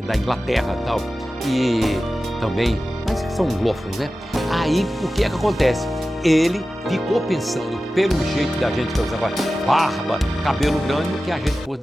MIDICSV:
0, 0, Header, 1, 6, 480
1, 0, Start_track
1, 0, Key_signature, -3, "major"
1, 0, Tempo, 839161
1, 322, Time_signature, 6, 3, 24, 8
1, 6667, End_track
2, 0, Start_track
2, 0, Title_t, "Clean electric guitar"
2, 0, Program_c, 0, 27
2, 803, Note_on_c, 0, 67, 57
2, 917, Note_off_c, 0, 67, 0
2, 919, Note_on_c, 0, 70, 63
2, 1034, Note_off_c, 0, 70, 0
2, 1045, Note_on_c, 0, 72, 66
2, 1158, Note_off_c, 0, 72, 0
2, 1160, Note_on_c, 0, 74, 63
2, 1275, Note_off_c, 0, 74, 0
2, 1283, Note_on_c, 0, 70, 58
2, 1397, Note_off_c, 0, 70, 0
2, 1401, Note_on_c, 0, 67, 61
2, 1744, Note_off_c, 0, 67, 0
2, 3922, Note_on_c, 0, 70, 56
2, 4036, Note_off_c, 0, 70, 0
2, 4043, Note_on_c, 0, 68, 61
2, 4157, Note_off_c, 0, 68, 0
2, 4157, Note_on_c, 0, 67, 61
2, 4273, Note_off_c, 0, 67, 0
2, 4276, Note_on_c, 0, 65, 58
2, 4621, Note_off_c, 0, 65, 0
2, 6667, End_track
3, 0, Start_track
3, 0, Title_t, "Tonewheel organ"
3, 0, Program_c, 1, 16
3, 0, Note_on_c, 1, 59, 57
3, 0, Note_on_c, 1, 65, 51
3, 0, Note_on_c, 1, 67, 49
3, 0, Note_on_c, 1, 74, 65
3, 305, Note_off_c, 1, 65, 0
3, 306, Note_off_c, 1, 74, 0
3, 312, Note_on_c, 1, 63, 57
3, 312, Note_on_c, 1, 65, 59
3, 313, Note_on_c, 1, 58, 64
3, 313, Note_on_c, 1, 74, 72
3, 324, Note_off_c, 1, 59, 0
3, 324, Note_off_c, 1, 67, 0
3, 1735, Note_off_c, 1, 58, 0
3, 1735, Note_off_c, 1, 63, 0
3, 1735, Note_off_c, 1, 65, 0
3, 1735, Note_off_c, 1, 74, 0
3, 1762, Note_on_c, 1, 69, 68
3, 1763, Note_on_c, 1, 63, 62
3, 1764, Note_on_c, 1, 55, 64
3, 1766, Note_on_c, 1, 65, 56
3, 2478, Note_off_c, 1, 63, 0
3, 2481, Note_on_c, 1, 68, 52
3, 2482, Note_on_c, 1, 56, 62
3, 2483, Note_off_c, 1, 55, 0
3, 2483, Note_off_c, 1, 69, 0
3, 2484, Note_off_c, 1, 65, 0
3, 2485, Note_on_c, 1, 63, 54
3, 2486, Note_on_c, 1, 60, 58
3, 2519, Note_off_c, 1, 68, 0
3, 2522, Note_on_c, 1, 70, 67
3, 3200, Note_off_c, 1, 63, 0
3, 3202, Note_off_c, 1, 56, 0
3, 3202, Note_off_c, 1, 70, 0
3, 3204, Note_off_c, 1, 60, 0
3, 3205, Note_on_c, 1, 55, 66
3, 3207, Note_on_c, 1, 63, 61
3, 3208, Note_on_c, 1, 58, 59
3, 3208, Note_on_c, 1, 70, 72
3, 3912, Note_off_c, 1, 63, 0
3, 3915, Note_off_c, 1, 70, 0
3, 3919, Note_on_c, 1, 60, 52
3, 3919, Note_on_c, 1, 63, 53
3, 3920, Note_on_c, 1, 56, 57
3, 3922, Note_on_c, 1, 70, 61
3, 3923, Note_off_c, 1, 55, 0
3, 3925, Note_off_c, 1, 58, 0
3, 4640, Note_off_c, 1, 60, 0
3, 4640, Note_off_c, 1, 63, 0
3, 4640, Note_off_c, 1, 70, 0
3, 4641, Note_off_c, 1, 56, 0
3, 4644, Note_on_c, 1, 51, 55
3, 4646, Note_on_c, 1, 55, 49
3, 4647, Note_on_c, 1, 70, 95
3, 4649, Note_on_c, 1, 67, 66
3, 4650, Note_on_c, 1, 58, 70
3, 4652, Note_on_c, 1, 63, 62
3, 4870, Note_off_c, 1, 67, 0
3, 4874, Note_on_c, 1, 74, 94
3, 4877, Note_on_c, 1, 67, 66
3, 4878, Note_on_c, 1, 65, 68
3, 4891, Note_off_c, 1, 70, 0
3, 5342, Note_off_c, 1, 58, 0
3, 5357, Note_off_c, 1, 67, 0
3, 5360, Note_on_c, 1, 75, 95
3, 5363, Note_on_c, 1, 67, 69
3, 5364, Note_on_c, 1, 70, 71
3, 5372, Note_off_c, 1, 74, 0
3, 5576, Note_off_c, 1, 65, 0
3, 5837, Note_off_c, 1, 55, 0
3, 5840, Note_on_c, 1, 65, 47
3, 5844, Note_on_c, 1, 55, 44
3, 5846, Note_on_c, 1, 74, 93
3, 5849, Note_on_c, 1, 62, 56
3, 5854, Note_off_c, 1, 75, 0
3, 6033, Note_off_c, 1, 74, 0
3, 6040, Note_on_c, 1, 74, 67
3, 6057, Note_off_c, 1, 65, 0
3, 6058, Note_off_c, 1, 51, 0
3, 6058, Note_off_c, 1, 67, 0
3, 6059, Note_off_c, 1, 55, 0
3, 6059, Note_off_c, 1, 70, 0
3, 6061, Note_off_c, 1, 62, 0
3, 6062, Note_off_c, 1, 63, 0
3, 6076, Note_on_c, 1, 51, 57
3, 6078, Note_off_c, 1, 74, 0
3, 6081, Note_on_c, 1, 55, 55
3, 6081, Note_on_c, 1, 63, 67
3, 6083, Note_on_c, 1, 72, 93
3, 6084, Note_on_c, 1, 57, 56
3, 6084, Note_on_c, 1, 74, 65
3, 6086, Note_on_c, 1, 69, 66
3, 6397, Note_off_c, 1, 51, 0
3, 6399, Note_off_c, 1, 55, 0
3, 6400, Note_off_c, 1, 57, 0
3, 6401, Note_off_c, 1, 74, 0
3, 6667, Note_off_c, 1, 63, 0
3, 6667, Note_off_c, 1, 69, 0
3, 6667, Note_off_c, 1, 72, 0
3, 6667, End_track
4, 0, Start_track
4, 0, Title_t, "Grand piano"
4, 0, Program_c, 2, 0
4, 0, Control_c, 2, 64, 127
4, 0, Note_on_c, 2, 43, 57
4, 0, Note_on_c, 2, 59, 58
4, 0, Note_on_c, 2, 65, 57
4, 0, Note_on_c, 2, 67, 54
4, 0, Note_on_c, 2, 74, 66
4, 248, Note_off_c, 2, 65, 0
4, 251, Note_off_c, 2, 67, 0
4, 253, Note_off_c, 2, 74, 0
4, 266, Note_off_c, 2, 59, 0
4, 298, Note_off_c, 2, 43, 0
4, 313, Note_on_c, 2, 58, 70
4, 318, Note_on_c, 2, 63, 63
4, 320, Note_on_c, 2, 48, 56
4, 324, Note_on_c, 2, 65, 66
4, 327, Note_on_c, 2, 74, 79
4, 329, Control_c, 2, 64, 0
4, 423, Control_c, 2, 64, 127
4, 966, Note_off_c, 2, 58, 0
4, 969, Note_off_c, 2, 63, 0
4, 971, Note_off_c, 2, 65, 0
4, 973, Note_off_c, 2, 74, 0
4, 1019, Note_off_c, 2, 48, 0
4, 1035, Note_on_c, 2, 58, 58
4, 1038, Note_on_c, 2, 63, 57
4, 1042, Note_on_c, 2, 65, 57
4, 1047, Note_on_c, 2, 74, 66
4, 1687, Note_off_c, 2, 58, 0
4, 1689, Note_off_c, 2, 63, 0
4, 1690, Note_off_c, 2, 65, 0
4, 1693, Note_off_c, 2, 74, 0
4, 1756, Note_on_c, 2, 57, 70
4, 1761, Note_on_c, 2, 65, 69
4, 1765, Note_on_c, 2, 67, 67
4, 1769, Note_on_c, 2, 74, 66
4, 1770, Control_c, 2, 64, 0
4, 1803, Note_off_c, 2, 74, 0
4, 1808, Note_on_c, 2, 75, 76
4, 1864, Control_c, 2, 64, 127
4, 2407, Note_off_c, 2, 57, 0
4, 2410, Note_off_c, 2, 65, 0
4, 2412, Note_off_c, 2, 67, 0
4, 2433, Note_off_c, 2, 75, 0
4, 2478, Note_on_c, 2, 58, 63
4, 2480, Note_on_c, 2, 63, 58
4, 2483, Note_on_c, 2, 48, 58
4, 2486, Note_on_c, 2, 68, 58
4, 2490, Note_on_c, 2, 72, 70
4, 2491, Control_c, 2, 64, 0
4, 2605, Control_c, 2, 64, 127
4, 3128, Note_off_c, 2, 58, 0
4, 3129, Note_off_c, 2, 63, 0
4, 3132, Note_off_c, 2, 68, 0
4, 3135, Note_off_c, 2, 72, 0
4, 3180, Note_off_c, 2, 48, 0
4, 3197, Note_on_c, 2, 58, 73
4, 3200, Note_on_c, 2, 63, 66
4, 3203, Note_on_c, 2, 46, 58
4, 3206, Note_on_c, 2, 67, 67
4, 3209, Note_on_c, 2, 75, 86
4, 3211, Control_c, 2, 64, 0
4, 3317, Control_c, 2, 64, 127
4, 3848, Note_off_c, 2, 58, 0
4, 3849, Note_off_c, 2, 63, 0
4, 3852, Note_off_c, 2, 67, 0
4, 3854, Note_off_c, 2, 75, 0
4, 3899, Note_off_c, 2, 46, 0
4, 3912, Note_on_c, 2, 58, 60
4, 3915, Note_on_c, 2, 63, 60
4, 3919, Note_on_c, 2, 46, 56
4, 3922, Note_on_c, 2, 68, 59
4, 3925, Note_on_c, 2, 72, 66
4, 3930, Control_c, 2, 64, 0
4, 4026, Control_c, 2, 64, 127
4, 4565, Note_off_c, 2, 58, 0
4, 4566, Note_off_c, 2, 63, 0
4, 4570, Note_off_c, 2, 68, 0
4, 4571, Note_off_c, 2, 72, 0
4, 4617, Note_off_c, 2, 46, 0
4, 4635, Note_on_c, 2, 55, 73
4, 4640, Note_on_c, 2, 63, 70
4, 4643, Note_on_c, 2, 65, 63
4, 4644, Note_on_c, 2, 51, 60
4, 4647, Note_on_c, 2, 72, 64
4, 4648, Control_c, 2, 64, 0
4, 4682, Note_off_c, 2, 72, 0
4, 4685, Note_on_c, 2, 74, 82
4, 4735, Control_c, 2, 64, 127
4, 5286, Note_off_c, 2, 55, 0
4, 5288, Note_off_c, 2, 63, 0
4, 5290, Note_off_c, 2, 65, 0
4, 5311, Note_off_c, 2, 74, 0
4, 5339, Note_off_c, 2, 51, 0
4, 5358, Note_on_c, 2, 55, 67
4, 5363, Note_on_c, 2, 63, 60
4, 5366, Note_on_c, 2, 65, 55
4, 5370, Note_on_c, 2, 74, 58
4, 5403, Note_off_c, 2, 74, 0
4, 5407, Note_on_c, 2, 75, 73
4, 6006, Note_off_c, 2, 55, 0
4, 6009, Note_off_c, 2, 63, 0
4, 6010, Note_off_c, 2, 65, 0
4, 6031, Note_off_c, 2, 75, 0
4, 6076, Note_on_c, 2, 55, 65
4, 6080, Note_on_c, 2, 63, 69
4, 6084, Note_on_c, 2, 67, 71
4, 6086, Note_on_c, 2, 74, 85
4, 6087, Control_c, 2, 64, 0
4, 6111, Note_on_c, 2, 57, 71
4, 6115, Note_off_c, 2, 55, 0
4, 6197, Control_c, 2, 64, 127
4, 6667, Note_off_c, 2, 57, 0
4, 6667, Note_off_c, 2, 63, 0
4, 6667, Note_off_c, 2, 67, 0
4, 6667, Note_off_c, 2, 74, 0
4, 6667, End_track
5, 0, Start_track
5, 0, Title_t, "Fingered electric bass"
5, 0, Program_c, 3, 33
5, 0, Note_on_c, 3, 31, 74
5, 59, Note_off_c, 3, 31, 0
5, 79, Note_on_c, 3, 35, 62
5, 301, Note_off_c, 3, 35, 0
5, 321, Note_on_c, 3, 36, 79
5, 1019, Note_off_c, 3, 36, 0
5, 1040, Note_on_c, 3, 29, 73
5, 1499, Note_off_c, 3, 29, 0
5, 1521, Note_on_c, 3, 28, 67
5, 1743, Note_off_c, 3, 28, 0
5, 1762, Note_on_c, 3, 29, 83
5, 2459, Note_off_c, 3, 29, 0
5, 2478, Note_on_c, 3, 34, 83
5, 2938, Note_off_c, 3, 34, 0
5, 2960, Note_on_c, 3, 33, 66
5, 3182, Note_off_c, 3, 33, 0
5, 3202, Note_on_c, 3, 34, 83
5, 3899, Note_off_c, 3, 34, 0
5, 4639, Note_on_c, 3, 39, 98
5, 5816, Note_off_c, 3, 39, 0
5, 5842, Note_on_c, 3, 40, 80
5, 6061, Note_off_c, 3, 40, 0
5, 6081, Note_on_c, 3, 41, 100
5, 6667, Note_off_c, 3, 41, 0
5, 6667, End_track
6, 0, Start_track
6, 0, Title_t, "Drums"
6, 80, Note_on_c, 9, 42, 55
6, 81, Note_on_c, 9, 36, 79
6, 137, Note_off_c, 9, 42, 0
6, 139, Note_off_c, 9, 36, 0
6, 322, Note_on_c, 9, 36, 86
6, 323, Note_on_c, 9, 42, 79
6, 380, Note_off_c, 9, 36, 0
6, 380, Note_off_c, 9, 42, 0
6, 561, Note_on_c, 9, 42, 39
6, 619, Note_off_c, 9, 42, 0
6, 808, Note_on_c, 9, 42, 64
6, 815, Note_on_c, 9, 38, 34
6, 865, Note_off_c, 9, 42, 0
6, 872, Note_off_c, 9, 38, 0
6, 1039, Note_on_c, 9, 42, 59
6, 1053, Note_on_c, 9, 38, 85
6, 1096, Note_off_c, 9, 42, 0
6, 1110, Note_off_c, 9, 38, 0
6, 1281, Note_on_c, 9, 42, 37
6, 1338, Note_off_c, 9, 42, 0
6, 1521, Note_on_c, 9, 42, 59
6, 1522, Note_on_c, 9, 36, 74
6, 1578, Note_off_c, 9, 42, 0
6, 1580, Note_off_c, 9, 36, 0
6, 1761, Note_on_c, 9, 42, 74
6, 1762, Note_on_c, 9, 36, 91
6, 1818, Note_off_c, 9, 42, 0
6, 1820, Note_off_c, 9, 36, 0
6, 2002, Note_on_c, 9, 42, 41
6, 2059, Note_off_c, 9, 42, 0
6, 2247, Note_on_c, 9, 42, 63
6, 2304, Note_off_c, 9, 42, 0
6, 2480, Note_on_c, 9, 42, 67
6, 2493, Note_on_c, 9, 38, 84
6, 2537, Note_off_c, 9, 42, 0
6, 2550, Note_off_c, 9, 38, 0
6, 2722, Note_on_c, 9, 42, 38
6, 2780, Note_off_c, 9, 42, 0
6, 2961, Note_on_c, 9, 42, 56
6, 2963, Note_on_c, 9, 36, 80
6, 3018, Note_off_c, 9, 42, 0
6, 3020, Note_off_c, 9, 36, 0
6, 3202, Note_on_c, 9, 36, 101
6, 3203, Note_on_c, 9, 42, 80
6, 3259, Note_off_c, 9, 36, 0
6, 3260, Note_off_c, 9, 42, 0
6, 3443, Note_on_c, 9, 42, 39
6, 3500, Note_off_c, 9, 42, 0
6, 3685, Note_on_c, 9, 42, 62
6, 3742, Note_off_c, 9, 42, 0
6, 4636, Note_on_c, 9, 54, 56
6, 4639, Note_on_c, 9, 49, 92
6, 4640, Note_on_c, 9, 36, 108
6, 4693, Note_off_c, 9, 54, 0
6, 4696, Note_off_c, 9, 49, 0
6, 4697, Note_off_c, 9, 36, 0
6, 4881, Note_on_c, 9, 51, 37
6, 4938, Note_off_c, 9, 51, 0
6, 5121, Note_on_c, 9, 36, 91
6, 5122, Note_on_c, 9, 54, 48
6, 5127, Note_on_c, 9, 51, 58
6, 5178, Note_off_c, 9, 36, 0
6, 5179, Note_off_c, 9, 54, 0
6, 5184, Note_off_c, 9, 51, 0
6, 5357, Note_on_c, 9, 54, 95
6, 5359, Note_on_c, 9, 51, 58
6, 5372, Note_on_c, 9, 38, 96
6, 5415, Note_off_c, 9, 54, 0
6, 5416, Note_off_c, 9, 51, 0
6, 5430, Note_off_c, 9, 38, 0
6, 5600, Note_on_c, 9, 54, 54
6, 5601, Note_on_c, 9, 51, 36
6, 5657, Note_off_c, 9, 54, 0
6, 5659, Note_off_c, 9, 51, 0
6, 5841, Note_on_c, 9, 36, 98
6, 5842, Note_on_c, 9, 51, 55
6, 5898, Note_off_c, 9, 36, 0
6, 5899, Note_off_c, 9, 51, 0
6, 6079, Note_on_c, 9, 51, 82
6, 6079, Note_on_c, 9, 54, 59
6, 6080, Note_on_c, 9, 36, 111
6, 6136, Note_off_c, 9, 51, 0
6, 6136, Note_off_c, 9, 54, 0
6, 6138, Note_off_c, 9, 36, 0
6, 6318, Note_on_c, 9, 51, 39
6, 6375, Note_off_c, 9, 51, 0
6, 6560, Note_on_c, 9, 36, 88
6, 6562, Note_on_c, 9, 54, 49
6, 6563, Note_on_c, 9, 51, 58
6, 6570, Note_on_c, 9, 38, 40
6, 6617, Note_off_c, 9, 36, 0
6, 6619, Note_off_c, 9, 54, 0
6, 6620, Note_off_c, 9, 51, 0
6, 6627, Note_off_c, 9, 38, 0
6, 6667, End_track
0, 0, End_of_file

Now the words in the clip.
da Inglaterra tal. E também, mas que são anglófonos, né? Aí o que é que acontece? Ele ficou pensando, pelo jeito da gente que usava barba, cabelo grande, que a gente fosse